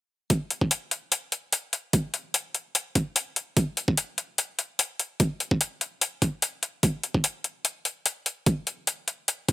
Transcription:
0, 0, Header, 1, 2, 480
1, 0, Start_track
1, 0, Tempo, 408163
1, 355, Time_signature, 4, 2, 24, 8
1, 11199, End_track
2, 0, Start_track
2, 0, Title_t, "Drums"
2, 354, Note_on_c, 9, 36, 106
2, 354, Note_on_c, 9, 42, 74
2, 471, Note_off_c, 9, 42, 0
2, 472, Note_off_c, 9, 36, 0
2, 594, Note_on_c, 9, 42, 50
2, 711, Note_off_c, 9, 42, 0
2, 722, Note_on_c, 9, 36, 53
2, 834, Note_on_c, 9, 42, 76
2, 840, Note_off_c, 9, 36, 0
2, 951, Note_off_c, 9, 42, 0
2, 1074, Note_on_c, 9, 42, 47
2, 1191, Note_off_c, 9, 42, 0
2, 1314, Note_on_c, 9, 42, 76
2, 1431, Note_off_c, 9, 42, 0
2, 1553, Note_on_c, 9, 42, 49
2, 1671, Note_off_c, 9, 42, 0
2, 1794, Note_on_c, 9, 42, 73
2, 1911, Note_off_c, 9, 42, 0
2, 2033, Note_on_c, 9, 42, 49
2, 2151, Note_off_c, 9, 42, 0
2, 2273, Note_on_c, 9, 42, 77
2, 2274, Note_on_c, 9, 36, 110
2, 2391, Note_off_c, 9, 42, 0
2, 2392, Note_off_c, 9, 36, 0
2, 2513, Note_on_c, 9, 42, 50
2, 2631, Note_off_c, 9, 42, 0
2, 2753, Note_on_c, 9, 42, 76
2, 2871, Note_off_c, 9, 42, 0
2, 2993, Note_on_c, 9, 42, 47
2, 3111, Note_off_c, 9, 42, 0
2, 3234, Note_on_c, 9, 42, 73
2, 3351, Note_off_c, 9, 42, 0
2, 3474, Note_on_c, 9, 36, 58
2, 3474, Note_on_c, 9, 42, 50
2, 3591, Note_off_c, 9, 42, 0
2, 3592, Note_off_c, 9, 36, 0
2, 3713, Note_on_c, 9, 42, 75
2, 3831, Note_off_c, 9, 42, 0
2, 3954, Note_on_c, 9, 42, 51
2, 4072, Note_off_c, 9, 42, 0
2, 4194, Note_on_c, 9, 36, 115
2, 4194, Note_on_c, 9, 42, 73
2, 4311, Note_off_c, 9, 42, 0
2, 4312, Note_off_c, 9, 36, 0
2, 4434, Note_on_c, 9, 42, 50
2, 4552, Note_off_c, 9, 42, 0
2, 4563, Note_on_c, 9, 36, 59
2, 4674, Note_on_c, 9, 42, 76
2, 4680, Note_off_c, 9, 36, 0
2, 4792, Note_off_c, 9, 42, 0
2, 4914, Note_on_c, 9, 42, 48
2, 5032, Note_off_c, 9, 42, 0
2, 5154, Note_on_c, 9, 42, 72
2, 5272, Note_off_c, 9, 42, 0
2, 5394, Note_on_c, 9, 42, 48
2, 5511, Note_off_c, 9, 42, 0
2, 5634, Note_on_c, 9, 42, 75
2, 5751, Note_off_c, 9, 42, 0
2, 5874, Note_on_c, 9, 42, 49
2, 5991, Note_off_c, 9, 42, 0
2, 6114, Note_on_c, 9, 36, 114
2, 6114, Note_on_c, 9, 42, 71
2, 6232, Note_off_c, 9, 36, 0
2, 6232, Note_off_c, 9, 42, 0
2, 6354, Note_on_c, 9, 42, 49
2, 6471, Note_off_c, 9, 42, 0
2, 6482, Note_on_c, 9, 36, 59
2, 6594, Note_on_c, 9, 42, 73
2, 6600, Note_off_c, 9, 36, 0
2, 6711, Note_off_c, 9, 42, 0
2, 6834, Note_on_c, 9, 42, 47
2, 6951, Note_off_c, 9, 42, 0
2, 7073, Note_on_c, 9, 42, 70
2, 7191, Note_off_c, 9, 42, 0
2, 7313, Note_on_c, 9, 42, 47
2, 7314, Note_on_c, 9, 36, 59
2, 7431, Note_off_c, 9, 42, 0
2, 7432, Note_off_c, 9, 36, 0
2, 7553, Note_on_c, 9, 42, 73
2, 7671, Note_off_c, 9, 42, 0
2, 7793, Note_on_c, 9, 42, 48
2, 7911, Note_off_c, 9, 42, 0
2, 8033, Note_on_c, 9, 42, 70
2, 8034, Note_on_c, 9, 36, 107
2, 8151, Note_off_c, 9, 42, 0
2, 8152, Note_off_c, 9, 36, 0
2, 8273, Note_on_c, 9, 42, 46
2, 8390, Note_off_c, 9, 42, 0
2, 8403, Note_on_c, 9, 36, 56
2, 8513, Note_on_c, 9, 42, 69
2, 8520, Note_off_c, 9, 36, 0
2, 8631, Note_off_c, 9, 42, 0
2, 8753, Note_on_c, 9, 42, 45
2, 8871, Note_off_c, 9, 42, 0
2, 8993, Note_on_c, 9, 42, 67
2, 9111, Note_off_c, 9, 42, 0
2, 9233, Note_on_c, 9, 42, 44
2, 9351, Note_off_c, 9, 42, 0
2, 9474, Note_on_c, 9, 42, 69
2, 9591, Note_off_c, 9, 42, 0
2, 9714, Note_on_c, 9, 42, 46
2, 9831, Note_off_c, 9, 42, 0
2, 9954, Note_on_c, 9, 42, 70
2, 9955, Note_on_c, 9, 36, 105
2, 10071, Note_off_c, 9, 42, 0
2, 10072, Note_off_c, 9, 36, 0
2, 10194, Note_on_c, 9, 42, 46
2, 10312, Note_off_c, 9, 42, 0
2, 10434, Note_on_c, 9, 42, 71
2, 10552, Note_off_c, 9, 42, 0
2, 10674, Note_on_c, 9, 42, 46
2, 10792, Note_off_c, 9, 42, 0
2, 10914, Note_on_c, 9, 42, 70
2, 11032, Note_off_c, 9, 42, 0
2, 11154, Note_on_c, 9, 42, 46
2, 11155, Note_on_c, 9, 36, 53
2, 11199, Note_off_c, 9, 36, 0
2, 11199, Note_off_c, 9, 42, 0
2, 11199, End_track
0, 0, End_of_file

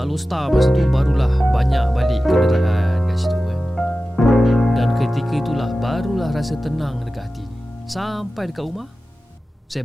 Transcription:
0, 0, Header, 1, 3, 480
1, 0, Start_track
1, 0, Key_signature, -5, "minor"
1, 0, Tempo, 859599
1, 298, Time_signature, 4, 2, 24, 8
1, 781, Tempo, 917431
1, 1741, Tempo, 996678
1, 2221, Tempo, 1029160
1, 4621, End_track
2, 0, Start_track
2, 0, Title_t, "Grand piano"
2, 0, Program_c, 0, 0
2, 0, Control_c, 0, 64, 127
2, 0, Note_on_c, 0, 61, 45
2, 0, Note_on_c, 0, 65, 37
2, 0, Note_on_c, 0, 68, 41
2, 0, Note_on_c, 0, 70, 39
2, 0, Note_on_c, 0, 72, 47
2, 267, Note_on_c, 0, 63, 43
2, 291, Note_on_c, 0, 66, 41
2, 294, Note_off_c, 0, 61, 0
2, 297, Note_off_c, 0, 65, 0
2, 302, Note_off_c, 0, 70, 0
2, 304, Note_off_c, 0, 68, 0
2, 304, Control_c, 0, 64, 0
2, 310, Note_off_c, 0, 72, 0
2, 310, Note_on_c, 0, 70, 43
2, 330, Note_on_c, 0, 72, 49
2, 414, Control_c, 0, 64, 127
2, 783, Note_on_c, 0, 78, 41
2, 948, Note_on_c, 0, 77, 39
2, 1072, Note_off_c, 0, 78, 0
2, 1101, Note_on_c, 0, 75, 43
2, 1186, Note_off_c, 0, 77, 0
2, 1217, Note_off_c, 0, 63, 0
2, 1225, Note_on_c, 0, 63, 52
2, 1236, Note_off_c, 0, 66, 0
2, 1243, Note_on_c, 0, 66, 44
2, 1258, Note_off_c, 0, 70, 0
2, 1259, Control_c, 0, 64, 0
2, 1259, Note_on_c, 0, 69, 45
2, 1268, Note_off_c, 0, 72, 0
2, 1281, Note_on_c, 0, 72, 53
2, 1344, Note_off_c, 0, 75, 0
2, 1360, Control_c, 0, 64, 127
2, 1744, Note_on_c, 0, 75, 36
2, 2001, Note_on_c, 0, 77, 45
2, 2121, Note_off_c, 0, 75, 0
2, 2199, Note_on_c, 0, 46, 55
2, 2210, Note_off_c, 0, 63, 0
2, 2212, Note_on_c, 0, 58, 47
2, 2218, Note_off_c, 0, 66, 0
2, 2225, Note_off_c, 0, 69, 0
2, 2229, Control_c, 0, 64, 0
2, 2232, Note_on_c, 0, 61, 50
2, 2235, Note_off_c, 0, 72, 0
2, 2244, Note_on_c, 0, 68, 52
2, 2257, Note_on_c, 0, 72, 53
2, 2312, Control_c, 0, 64, 127
2, 2337, Note_off_c, 0, 77, 0
2, 3863, Note_off_c, 0, 46, 0
2, 3876, Note_off_c, 0, 58, 0
2, 3895, Note_off_c, 0, 61, 0
2, 3907, Note_off_c, 0, 68, 0
2, 3920, Note_off_c, 0, 72, 0
2, 4621, End_track
3, 0, Start_track
3, 0, Title_t, "Upright bass"
3, 0, Program_c, 1, 32
3, 0, Note_on_c, 1, 41, 69
3, 274, Note_off_c, 1, 41, 0
3, 293, Note_on_c, 1, 36, 66
3, 1229, Note_off_c, 1, 36, 0
3, 1244, Note_on_c, 1, 41, 80
3, 2199, Note_off_c, 1, 41, 0
3, 2215, Note_on_c, 1, 34, 69
3, 3860, Note_off_c, 1, 34, 0
3, 4621, End_track
0, 0, End_of_file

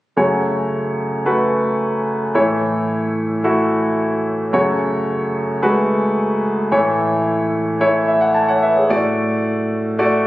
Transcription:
0, 0, Header, 1, 2, 480
1, 0, Start_track
1, 0, Key_signature, 3, "minor"
1, 0, Tempo, 545603
1, 147, Time_signature, 4, 2, 24, 8
1, 9033, End_track
2, 0, Start_track
2, 0, Title_t, "Grand piano"
2, 0, Program_c, 0, 0
2, 146, Note_on_c, 0, 57, 57
2, 148, Note_on_c, 0, 42, 47
2, 150, Note_on_c, 0, 49, 49
2, 151, Note_on_c, 0, 66, 51
2, 152, Note_on_c, 0, 73, 62
2, 338, Control_c, 0, 64, 127
2, 995, Note_off_c, 0, 57, 0
2, 997, Note_off_c, 0, 66, 0
2, 998, Note_off_c, 0, 73, 0
2, 1105, Note_on_c, 0, 57, 59
2, 1107, Note_on_c, 0, 66, 54
2, 1110, Note_on_c, 0, 71, 68
2, 1954, Note_off_c, 0, 57, 0
2, 1955, Note_off_c, 0, 66, 0
2, 1957, Note_off_c, 0, 71, 0
2, 2033, Note_off_c, 0, 42, 0
2, 2034, Note_off_c, 0, 49, 0
2, 2064, Note_on_c, 0, 57, 63
2, 2067, Note_on_c, 0, 45, 52
2, 2067, Note_on_c, 0, 52, 53
2, 2067, Note_on_c, 0, 64, 56
2, 2068, Note_on_c, 0, 73, 69
2, 2078, Control_c, 0, 64, 0
2, 2238, Control_c, 0, 64, 127
2, 2914, Note_off_c, 0, 57, 0
2, 2915, Note_off_c, 0, 64, 0
2, 2916, Note_off_c, 0, 73, 0
2, 3026, Note_on_c, 0, 57, 61
2, 3029, Note_on_c, 0, 64, 55
2, 3030, Note_on_c, 0, 66, 66
2, 3875, Note_off_c, 0, 57, 0
2, 3876, Note_off_c, 0, 64, 0
2, 3877, Note_off_c, 0, 66, 0
2, 3952, Note_off_c, 0, 45, 0
2, 3952, Note_off_c, 0, 52, 0
2, 3985, Note_on_c, 0, 57, 62
2, 3987, Note_on_c, 0, 42, 54
2, 3987, Note_on_c, 0, 66, 60
2, 3988, Note_on_c, 0, 49, 53
2, 3989, Note_on_c, 0, 73, 73
2, 3999, Control_c, 0, 64, 0
2, 4162, Control_c, 0, 64, 127
2, 4834, Note_off_c, 0, 57, 0
2, 4835, Note_off_c, 0, 66, 0
2, 4836, Note_off_c, 0, 73, 0
2, 4946, Note_on_c, 0, 56, 54
2, 4951, Note_on_c, 0, 66, 59
2, 4951, Note_on_c, 0, 71, 73
2, 5004, Note_off_c, 0, 56, 0
2, 5004, Note_on_c, 0, 57, 69
2, 5797, Note_off_c, 0, 66, 0
2, 5797, Note_off_c, 0, 71, 0
2, 5823, Note_off_c, 0, 57, 0
2, 5871, Note_off_c, 0, 42, 0
2, 5872, Note_off_c, 0, 49, 0
2, 5908, Note_on_c, 0, 57, 65
2, 5909, Note_on_c, 0, 52, 58
2, 5909, Note_on_c, 0, 64, 59
2, 5911, Note_on_c, 0, 45, 54
2, 5911, Note_on_c, 0, 73, 70
2, 5919, Control_c, 0, 64, 0
2, 6067, Control_c, 0, 64, 127
2, 6756, Note_off_c, 0, 57, 0
2, 6756, Note_off_c, 0, 64, 0
2, 6757, Note_off_c, 0, 73, 0
2, 6867, Note_on_c, 0, 57, 66
2, 6869, Note_on_c, 0, 64, 64
2, 6870, Note_on_c, 0, 73, 74
2, 7107, Note_on_c, 0, 76, 60
2, 7218, Note_off_c, 0, 76, 0
2, 7221, Note_on_c, 0, 78, 54
2, 7335, Note_off_c, 0, 78, 0
2, 7340, Note_on_c, 0, 81, 57
2, 7348, Note_off_c, 0, 73, 0
2, 7464, Note_on_c, 0, 78, 59
2, 7470, Note_on_c, 0, 73, 47
2, 7579, Note_off_c, 0, 78, 0
2, 7582, Note_off_c, 0, 73, 0
2, 7587, Note_on_c, 0, 76, 58
2, 7594, Note_on_c, 0, 71, 48
2, 7701, Note_off_c, 0, 76, 0
2, 7704, Note_off_c, 0, 71, 0
2, 7707, Note_on_c, 0, 73, 54
2, 7715, Note_off_c, 0, 57, 0
2, 7715, Note_on_c, 0, 68, 46
2, 7716, Note_off_c, 0, 64, 0
2, 7789, Note_off_c, 0, 81, 0
2, 7792, Note_off_c, 0, 52, 0
2, 7793, Note_off_c, 0, 45, 0
2, 7828, Note_on_c, 0, 57, 66
2, 7829, Note_on_c, 0, 66, 63
2, 7832, Note_on_c, 0, 45, 57
2, 7832, Note_on_c, 0, 74, 78
2, 7839, Control_c, 0, 64, 0
2, 7935, Note_off_c, 0, 73, 0
2, 7939, Note_off_c, 0, 68, 0
2, 8000, Control_c, 0, 64, 127
2, 8675, Note_off_c, 0, 57, 0
2, 8675, Note_off_c, 0, 66, 0
2, 8677, Note_off_c, 0, 74, 0
2, 8786, Note_on_c, 0, 57, 73
2, 8789, Note_on_c, 0, 66, 62
2, 8790, Note_on_c, 0, 74, 76
2, 9033, Note_off_c, 0, 45, 0
2, 9033, Note_off_c, 0, 57, 0
2, 9033, Note_off_c, 0, 66, 0
2, 9033, Note_off_c, 0, 74, 0
2, 9033, End_track
0, 0, End_of_file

